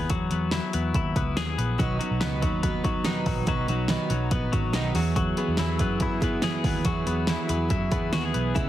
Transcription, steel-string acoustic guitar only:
1.78 2.00 B2 medium
1.78 2.00 D#3 medium
1.78 2.00 F#3 medium
1.78 2.00 B3 medium
1.78 1.99 D#4 medium
1.78 1.98 B4 medium
1.99 2.20 F#3 soft
1.99 2.20 B3 soft
1.99 2.21 D#4 soft
1.99 2.21 B4 medium
2.21 2.42 B2 medium
2.21 2.42 D#3 medium
2.21 2.42 F#3 medium
2.21 2.43 B3 medium
2.21 2.42 D#4 medium
2.21 2.41 B4 medium
2.42 2.62 F#3 soft
2.42 2.63 B3 soft
2.42 2.64 D#4 soft
2.42 2.63 B4 medium
2.63 2.84 F#3 medium
2.63 2.85 B3 medium
2.63 2.84 D#4 medium
2.63 2.82 B4 medium
2.84 3.04 F#3 soft
2.84 3.05 B3 soft
2.84 3.05 D#4 soft
2.84 3.05 B4 medium
3.04 3.45 B2 medium
3.04 3.45 D#3 medium
3.04 3.47 F#3 medium
3.04 3.47 B3 medium
3.04 3.46 D#4 medium
3.04 3.48 B4 medium
3.46 3.68 B2 medium
3.46 3.68 D#3 medium
3.46 3.69 F#3 medium
3.46 3.68 B3 medium
3.46 3.68 D#4 medium
3.46 3.67 B4 medium
3.68 3.88 F#3 soft
3.68 3.88 B3 soft
3.68 3.88 D#4 medium
3.68 3.89 B4 soft
3.88 4.10 B2 medium
3.88 4.10 D#3 medium
3.88 4.10 F#3 medium
3.88 4.10 B3 medium
3.88 4.09 D#4 medium
3.88 4.08 B4 medium
4.09 4.30 F#3 soft
4.09 4.31 B3 soft
4.09 4.32 D#4 soft
4.09 4.31 B4 medium
4.31 4.53 F#3 medium
4.31 4.53 B3 medium
4.31 4.52 D#4 medium
4.31 4.51 B4 medium
4.52 4.73 F#3 soft
4.52 4.73 B3 soft
4.52 4.73 D#4 medium
4.52 4.74 B4 medium
4.73 4.95 B2 medium
4.73 4.95 D#3 medium
4.73 4.95 F#3 medium
4.73 4.94 B3 medium
4.73 4.95 D#4 medium
4.73 4.94 B4 medium
4.95 5.57 E3 medium
4.95 5.38 F#3 medium
4.95 5.39 B3 medium
4.95 5.38 E4 medium
4.95 5.37 G#4 medium
5.37 5.57 B3 soft
5.37 5.58 E4 soft
5.37 5.59 G#4 medium
5.58 5.80 E3 medium
5.58 5.80 F#3 medium
5.58 5.80 B3 medium
5.58 5.79 E4 medium
5.58 5.77 G#4 medium
5.79 5.99 B3 soft
5.79 6.00 E4 soft
5.79 6.01 G#4 medium
6.00 6.22 F#3 medium
6.00 6.22 B3 medium
6.00 6.21 E4 medium
6.00 6.19 G#4 medium
6.20 6.42 B3 soft
6.20 6.42 E4 medium
6.20 6.43 G#4 medium
6.42 6.84 E3 medium
6.42 6.84 F#3 medium
6.42 6.85 B3 medium
6.42 6.85 E4 medium
6.42 6.86 G#4 medium
6.84 7.06 E3 medium
6.84 7.07 F#3 medium
6.84 7.07 B3 medium
6.84 7.06 E4 medium
6.84 7.05 G#4 medium
7.06 7.27 B3 soft
7.06 7.28 E4 medium
7.06 7.28 G#4 soft
7.28 7.49 E3 medium
7.28 7.49 F#3 medium
7.28 7.49 B3 medium
7.28 7.49 E4 medium
7.28 7.47 G#4 medium
7.48 7.69 B3 soft
7.48 7.69 E4 soft
7.48 7.70 G#4 medium
7.69 7.91 F#3 medium
7.69 7.92 B3 medium
7.69 7.91 E4 medium
7.69 7.90 G#4 medium
7.91 8.12 B3 soft
7.91 8.13 E4 medium
7.91 8.12 G#4 medium
8.13 8.54 E3 medium
8.13 8.55 F#3 medium
8.13 8.55 B3 medium
8.13 8.55 E4 medium
8.13 8.55 G#4 medium
8.54 8.68 C#3 medium
8.54 8.68 G#3 medium
8.54 8.68 B3 medium
8.54 8.68 E4 medium
8.54 8.68 G#4 medium

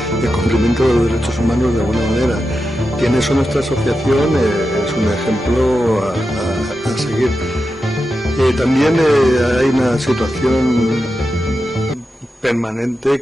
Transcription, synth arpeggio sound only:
0.12 0.22 A2 medium
0.26 0.30 D2 loud
0.40 0.51 F2 medium
0.54 0.58 D2 medium
0.82 0.93 A2 loud
0.96 1.03 D3 medium
1.10 1.21 A2 medium
1.24 1.28 D2 loud
1.38 1.49 F2 medium
1.52 1.56 D2 medium
1.80 1.91 A2 medium
1.94 2.01 D3 medium
2.08 2.19 A2 medium
2.22 2.27 D2 loud
2.36 2.47 F2 medium
2.50 2.55 D2 medium
2.79 2.89 A2 loud
2.93 2.99 D3 medium
3.06 3.17 A2 medium
3.20 3.25 D2 loud
3.35 3.45 F2 medium
3.49 3.53 D2 medium
3.77 3.87 A2 loud
3.91 3.98 D3 medium
4.05 4.15 A2 medium
4.19 4.23 D2 medium
4.32 4.43 F2 medium
4.47 4.51 D2 medium
4.75 4.79 C3 medium
4.89 4.93 D3 medium
5.03 5.10 F2 loud
5.17 5.21 C3 medium
5.31 5.38 D3 medium
5.45 5.55 D2 loud
5.59 5.63 D2 medium
5.87 5.97 A2 loud
6.01 6.08 D3 medium
6.15 6.25 A2 medium
6.29 6.33 D2 loud
6.43 6.53 F2 medium
6.57 6.61 D2 medium
6.85 6.95 A2 loud
6.99 7.06 D3 medium
7.13 7.23 A2 medium
7.27 7.31 D2 loud
7.41 7.52 F2 medium
7.55 7.59 D2 medium
7.83 7.93 A2 loud
7.97 8.04 D3 medium
8.11 8.21 A2 medium
8.25 8.29 D2 loud
8.39 8.50 F2 medium
8.53 8.57 D2 medium
8.81 8.92 A2 loud
8.95 9.02 D3 medium
9.09 9.20 A2 medium
9.23 9.27 D2 loud
9.37 9.48 F2 medium
9.51 9.55 D2 medium
9.79 9.90 A2 loud
9.93 10.00 D3 medium
10.07 10.18 A2 medium
10.21 10.25 D2 loud
10.35 10.46 F2 medium
10.49 10.54 D2 medium
10.77 10.88 A2 loud
10.91 10.98 D3 medium
11.05 11.16 A2 medium
11.19 11.24 D2 loud
11.33 11.44 F2 medium
11.47 11.52 D2 medium
11.75 11.86 A2 loud
11.89 11.94 D3 medium

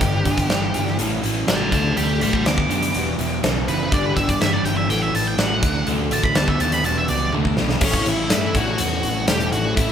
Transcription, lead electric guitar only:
0.00 0.96 G4 medium
1.48 1.72 F#5 medium
1.48 1.72 A5 medium
1.73 1.95 F#5 medium
1.73 1.97 A5 medium
1.97 2.19 D5 medium
1.97 2.20 B5 medium
2.22 2.44 D5 medium
2.22 2.45 B5 medium
2.47 3.41 D6 loud
3.68 3.91 B4 medium
3.94 4.06 D5 medium
4.06 4.16 B4 medium
4.16 4.30 E5 medium
4.30 4.41 D5 medium
4.41 4.53 E5 medium
4.53 4.65 D5 medium
4.65 4.77 G5 medium
4.77 4.89 E5 medium
4.89 5.01 G5 loud
5.03 5.14 E5 medium
5.15 5.26 A5 medium
5.27 5.38 G5 medium
5.40 5.86 F#5 loud
6.13 6.24 A5 loud
6.24 6.36 B5 medium
6.37 6.48 A5 medium
6.48 6.60 E5 medium
6.61 6.73 A5 medium
6.73 6.84 B5 medium
6.85 6.97 A5 medium
6.98 7.09 E5 medium
7.09 7.32 D5 medium
7.84 8.06 C#4 medium
8.09 8.32 E4 medium
8.33 8.56 E4 medium
8.57 9.27 F#4 loud
9.28 9.52 G4 loud
9.52 9.76 F#4 loud
9.76 9.91 E4 loud

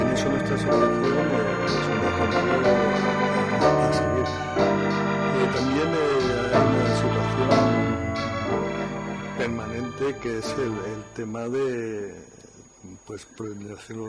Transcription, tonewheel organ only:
0.00 0.67 D#3 medium
0.00 0.67 G3 medium
0.00 0.67 A3 medium
0.00 0.67 D5 medium
0.71 2.30 D3 medium
0.71 2.61 A#3 soft
0.71 2.31 C4 medium
1.04 1.68 F4 medium
1.04 1.70 C5 medium
1.67 2.61 F4 medium
1.67 2.34 D5 medium
2.31 2.61 D3 medium
2.31 2.61 F3 soft
2.31 2.61 C4 medium
2.31 2.65 E5 loud
2.63 3.57 G3 medium
2.63 3.58 A3 medium
2.63 3.58 B3 medium
2.63 3.58 B4 medium
2.63 3.58 D5 medium
2.63 3.33 F#5 medium
3.60 4.04 F#3 medium
3.60 4.05 C4 medium
3.60 4.05 D#4 medium
4.24 4.59 F#5 loud
4.57 5.51 G3 medium
4.57 5.52 A#3 medium
4.57 5.52 E4 medium
4.57 5.52 A#4 medium
4.57 5.51 D5 medium
5.48 5.55 F#5 medium
5.54 7.79 G4 medium
5.54 7.78 E5 loud
6.53 7.47 D4 medium
6.53 7.47 E4 medium
6.53 7.47 A4 medium
7.49 7.93 C#4 medium
7.49 7.94 E4 medium
7.49 7.93 A4 medium
8.15 9.10 C#5 medium
8.15 8.83 E5 loud
8.49 9.43 G3 soft
8.49 9.43 A#3 soft
8.49 9.43 E4 soft
8.80 8.95 D5 medium
9.13 9.47 C#5 medium
9.46 11.71 G4 medium
9.46 11.71 D5 medium
10.42 11.37 D4 soft
10.42 11.38 E4 medium
10.42 11.37 A4 soft
11.40 12.35 C#3 soft
11.40 12.36 E4 soft
11.40 12.36 A4 soft

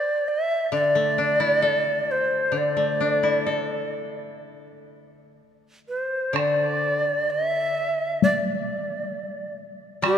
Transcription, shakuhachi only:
0.00 0.30 D5 medium
0.28 0.73 E5 medium
0.73 2.13 D5 medium
2.11 2.59 C5 medium
2.57 3.95 D5 medium
5.89 6.38 C5 medium
6.36 7.32 D5 medium
7.30 8.22 E5 medium
8.23 9.55 D5 medium
10.06 10.18 G4 medium

